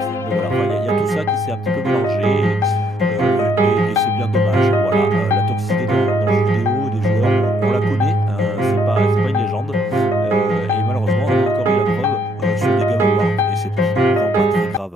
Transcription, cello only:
0, 0, Header, 1, 2, 480
1, 0, Start_track
1, 0, Key_signature, -4, "major"
1, 0, Tempo, 384615
1, 865, Time_signature, 7, 3, 24, 8
1, 18430, End_track
2, 0, Start_track
2, 0, Title_t, "Cello"
2, 0, Program_c, 0, 42
2, 384, Note_on_c, 0, 53, 55
2, 564, Note_off_c, 0, 53, 0
2, 627, Note_on_c, 0, 48, 70
2, 806, Note_off_c, 0, 48, 0
2, 1107, Note_on_c, 0, 55, 57
2, 1286, Note_off_c, 0, 55, 0
2, 1352, Note_on_c, 0, 53, 57
2, 1530, Note_off_c, 0, 53, 0
2, 2071, Note_on_c, 0, 53, 59
2, 2248, Note_off_c, 0, 53, 0
2, 2312, Note_on_c, 0, 48, 75
2, 2489, Note_off_c, 0, 48, 0
2, 2785, Note_on_c, 0, 55, 57
2, 2965, Note_off_c, 0, 55, 0
2, 3021, Note_on_c, 0, 53, 60
2, 3202, Note_off_c, 0, 53, 0
2, 3745, Note_on_c, 0, 53, 68
2, 3925, Note_off_c, 0, 53, 0
2, 3982, Note_on_c, 0, 48, 77
2, 4163, Note_off_c, 0, 48, 0
2, 4459, Note_on_c, 0, 55, 63
2, 4641, Note_off_c, 0, 55, 0
2, 4699, Note_on_c, 0, 53, 65
2, 4881, Note_off_c, 0, 53, 0
2, 5414, Note_on_c, 0, 53, 62
2, 5598, Note_off_c, 0, 53, 0
2, 5651, Note_on_c, 0, 48, 81
2, 5836, Note_off_c, 0, 48, 0
2, 6139, Note_on_c, 0, 55, 65
2, 6321, Note_off_c, 0, 55, 0
2, 6380, Note_on_c, 0, 53, 62
2, 6561, Note_off_c, 0, 53, 0
2, 7101, Note_on_c, 0, 53, 66
2, 7282, Note_off_c, 0, 53, 0
2, 7350, Note_on_c, 0, 48, 80
2, 7528, Note_off_c, 0, 48, 0
2, 7834, Note_on_c, 0, 55, 59
2, 8010, Note_off_c, 0, 55, 0
2, 8073, Note_on_c, 0, 53, 59
2, 8250, Note_off_c, 0, 53, 0
2, 8783, Note_on_c, 0, 53, 53
2, 8964, Note_off_c, 0, 53, 0
2, 9025, Note_on_c, 0, 48, 73
2, 9205, Note_off_c, 0, 48, 0
2, 9509, Note_on_c, 0, 55, 53
2, 9687, Note_off_c, 0, 55, 0
2, 9753, Note_on_c, 0, 53, 54
2, 9930, Note_off_c, 0, 53, 0
2, 10463, Note_on_c, 0, 53, 53
2, 10644, Note_off_c, 0, 53, 0
2, 10711, Note_on_c, 0, 48, 68
2, 10888, Note_off_c, 0, 48, 0
2, 11197, Note_on_c, 0, 55, 55
2, 11372, Note_off_c, 0, 55, 0
2, 11433, Note_on_c, 0, 53, 54
2, 11610, Note_off_c, 0, 53, 0
2, 12143, Note_on_c, 0, 53, 57
2, 12324, Note_off_c, 0, 53, 0
2, 12378, Note_on_c, 0, 48, 70
2, 12560, Note_off_c, 0, 48, 0
2, 12867, Note_on_c, 0, 55, 59
2, 13046, Note_off_c, 0, 55, 0
2, 13100, Note_on_c, 0, 53, 58
2, 13282, Note_off_c, 0, 53, 0
2, 13818, Note_on_c, 0, 53, 62
2, 14000, Note_off_c, 0, 53, 0
2, 14067, Note_on_c, 0, 48, 82
2, 14246, Note_off_c, 0, 48, 0
2, 14553, Note_on_c, 0, 55, 60
2, 14730, Note_off_c, 0, 55, 0
2, 14798, Note_on_c, 0, 53, 61
2, 14973, Note_off_c, 0, 53, 0
2, 15505, Note_on_c, 0, 53, 67
2, 15685, Note_off_c, 0, 53, 0
2, 15742, Note_on_c, 0, 48, 79
2, 15923, Note_off_c, 0, 48, 0
2, 16227, Note_on_c, 0, 55, 67
2, 16406, Note_off_c, 0, 55, 0
2, 16466, Note_on_c, 0, 53, 69
2, 16646, Note_off_c, 0, 53, 0
2, 17183, Note_on_c, 0, 53, 67
2, 17364, Note_off_c, 0, 53, 0
2, 17419, Note_on_c, 0, 48, 84
2, 17601, Note_off_c, 0, 48, 0
2, 17911, Note_on_c, 0, 55, 68
2, 18088, Note_off_c, 0, 55, 0
2, 18143, Note_on_c, 0, 53, 65
2, 18323, Note_off_c, 0, 53, 0
2, 18430, End_track
0, 0, End_of_file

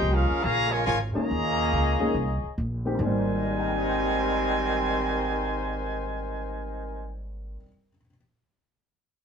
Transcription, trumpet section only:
0, 0, Header, 1, 2, 480
1, 0, Start_track
1, 0, Key_signature, -4, "major"
1, 0, Tempo, 425834
1, 1456, Time_signature, 4, 2, 24, 8
1, 10418, End_track
2, 0, Start_track
2, 0, Title_t, "Trumpet section"
2, 0, Program_c, 0, 61
2, 0, Note_on_c, 0, 63, 86
2, 0, Note_on_c, 0, 68, 91
2, 0, Note_on_c, 0, 72, 91
2, 0, Note_on_c, 0, 79, 101
2, 143, Note_off_c, 0, 68, 0
2, 148, Note_off_c, 0, 63, 0
2, 151, Note_off_c, 0, 72, 0
2, 154, Note_off_c, 0, 79, 0
2, 156, Note_on_c, 0, 61, 85
2, 157, Note_on_c, 0, 68, 88
2, 157, Note_on_c, 0, 70, 90
2, 162, Note_on_c, 0, 77, 97
2, 468, Note_off_c, 0, 77, 0
2, 473, Note_off_c, 0, 68, 0
2, 481, Note_on_c, 0, 77, 101
2, 485, Note_off_c, 0, 61, 0
2, 485, Note_on_c, 0, 73, 98
2, 486, Note_off_c, 0, 70, 0
2, 487, Note_on_c, 0, 68, 99
2, 488, Note_on_c, 0, 82, 115
2, 793, Note_off_c, 0, 73, 0
2, 797, Note_on_c, 0, 65, 91
2, 799, Note_on_c, 0, 70, 91
2, 803, Note_on_c, 0, 80, 106
2, 806, Note_on_c, 0, 73, 89
2, 810, Note_off_c, 0, 77, 0
2, 813, Note_off_c, 0, 68, 0
2, 814, Note_off_c, 0, 82, 0
2, 945, Note_off_c, 0, 70, 0
2, 949, Note_off_c, 0, 73, 0
2, 950, Note_off_c, 0, 65, 0
2, 951, Note_off_c, 0, 80, 0
2, 959, Note_on_c, 0, 70, 93
2, 962, Note_on_c, 0, 73, 91
2, 964, Note_on_c, 0, 65, 96
2, 965, Note_on_c, 0, 80, 104
2, 1108, Note_off_c, 0, 70, 0
2, 1110, Note_off_c, 0, 73, 0
2, 1112, Note_off_c, 0, 65, 0
2, 1113, Note_off_c, 0, 80, 0
2, 1280, Note_on_c, 0, 68, 98
2, 1284, Note_on_c, 0, 73, 93
2, 1284, Note_on_c, 0, 82, 113
2, 1290, Note_on_c, 0, 75, 92
2, 2846, Note_off_c, 0, 68, 0
2, 2848, Note_off_c, 0, 73, 0
2, 2848, Note_off_c, 0, 82, 0
2, 2851, Note_off_c, 0, 75, 0
2, 3374, Note_on_c, 0, 80, 100
2, 3376, Note_on_c, 0, 72, 85
2, 3381, Note_on_c, 0, 63, 90
2, 3381, Note_on_c, 0, 70, 86
2, 8073, Note_off_c, 0, 80, 0
2, 8074, Note_off_c, 0, 72, 0
2, 8076, Note_off_c, 0, 70, 0
2, 8077, Note_off_c, 0, 63, 0
2, 10418, End_track
0, 0, End_of_file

